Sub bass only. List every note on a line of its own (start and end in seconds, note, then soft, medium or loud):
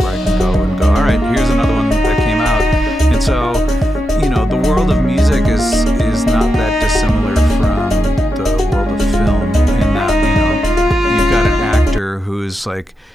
0.27 0.39 D#1 medium
0.41 0.64 D#1 loud
0.82 0.93 C#2 medium
0.95 1.18 D#1 medium
1.36 1.59 D#1 medium
1.90 2.14 D#1 medium
2.45 2.57 D#1 medium
2.59 2.82 D#1 medium
3.00 3.11 C#2 medium
3.13 3.36 D#1 medium
3.54 3.77 D#1 medium
4.09 4.32 D#1 medium
4.63 4.75 D#1 medium
4.77 5.00 D#1 loud
5.18 5.30 C#2 medium
5.31 5.55 D#1 medium
5.73 5.96 D#1 medium
6.27 6.50 D#1 medium
6.81 6.93 D#1 medium
6.95 7.18 D#1 loud
7.36 7.47 C#2 medium
7.49 7.73 D#1 medium
7.91 8.14 D#1 medium
8.45 8.68 D#1 medium
9.00 9.11 D#1 medium
9.13 9.37 D#1 loud
9.54 9.66 C#2 medium
9.68 9.91 D#1 medium
10.09 10.32 D#1 medium
10.63 10.87 D#1 medium
11.18 11.29 D#1 medium
11.31 11.55 D#1 loud
11.72 11.84 C#2 medium
11.86 11.98 D#1 medium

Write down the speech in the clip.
where I can go and go. All right, here's another one that came out, and so you know the world of music is is not that dissimilar from the world of film in that you know you've got an actor who's like